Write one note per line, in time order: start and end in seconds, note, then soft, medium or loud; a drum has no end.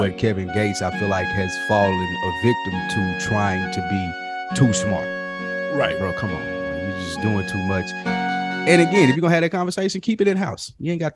0.01 0.47 F#3 medium
0.01 0.47 A#3 medium
0.01 0.46 C#4 medium
0.01 0.45 F#4 medium
0.46 0.91 A#3 soft
0.46 0.91 C#4 soft
0.46 0.92 F#4 soft
0.46 0.94 F#5 medium
0.91 1.37 D#3 medium
0.91 1.37 F#3 medium
0.91 1.37 A#3 medium
0.91 1.36 C#4 medium
0.91 1.35 F#4 medium
0.91 1.85 G#5 medium
1.36 1.80 A#3 soft
1.36 1.81 C#4 soft
1.36 1.81 F#4 soft
1.81 2.26 F#3 soft
1.81 2.27 A#3 soft
1.81 2.25 C#4 medium
1.81 2.24 F#4 medium
1.81 2.75 A#5 loud
2.25 2.70 A#3 soft
2.25 2.71 C#4 soft
2.25 2.71 F#4 soft
2.71 3.60 D#3 medium
2.71 3.59 F#3 medium
2.71 3.60 A#3 medium
2.71 3.60 C#4 medium
2.71 3.61 F#4 medium
2.71 3.64 G#5 medium
3.59 4.05 F#3 soft
3.59 4.05 A#3 medium
3.59 4.04 C#4 medium
3.59 4.03 F#4 medium
3.64 4.54 F#5 medium
4.04 4.49 A#3 soft
4.04 4.50 C#4 soft
4.04 4.50 F#4 soft
4.50 4.95 F#2 medium
4.50 4.95 C#3 medium
4.50 4.95 F#3 medium
4.50 4.94 A#3 medium
4.50 4.93 C#4 medium
4.50 4.92 F#4 medium
4.50 7.13 C#5 medium
4.93 5.37 F#3 soft
4.93 5.38 A#3 soft
4.93 5.38 C#4 soft
4.93 5.39 F#4 soft
5.38 6.26 F#3 soft
5.38 6.27 A#3 soft
5.38 6.27 C#4 soft
5.38 6.28 F#4 medium
6.27 7.17 F#2 medium
6.27 7.17 C#3 medium
6.27 7.15 F#3 medium
6.27 7.16 A#3 medium
6.27 7.17 C#4 medium
6.27 7.17 F#4 medium
7.16 8.04 F#3 medium
7.16 8.04 A#3 medium
7.16 8.05 C#4 medium
7.16 8.05 F#4 medium
7.16 8.02 G#5 medium
8.04 8.94 F#2 medium
8.04 9.17 F#2 medium
8.04 8.95 C#3 medium
8.04 8.92 F#3 medium
8.04 8.93 A#3 medium
8.04 8.27 A#3 medium
8.04 9.17 A#3 medium
8.04 8.95 C#4 medium
8.04 8.94 F#4 medium
8.04 8.91 F#5 loud
8.04 tambourine soft
8.09 9.17 C#3 medium
8.28 8.93 A#3 medium
8.28 tambourine soft
8.50 9.15 F#4 medium
8.50 tambourine soft
8.73 9.17 C#4 medium
8.73 tambourine medium
8.93 9.17 F#3 medium
8.93 9.17 A#3 medium
8.93 9.17 C#4 medium
8.93 9.17 F#4 medium
8.93 9.17 A#5 loud
8.93 tambourine medium